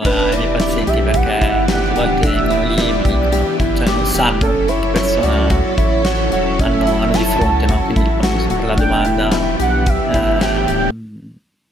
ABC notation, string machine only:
X:1
M:4/4
L:1/8
Q:1/4=110
K:Edor
V:1 name="String machine"
[E,B,DG]8- | [E,B,DG]8 | [F,CEA]8- | [F,CEA]8 |
[E,B,DG]8 |]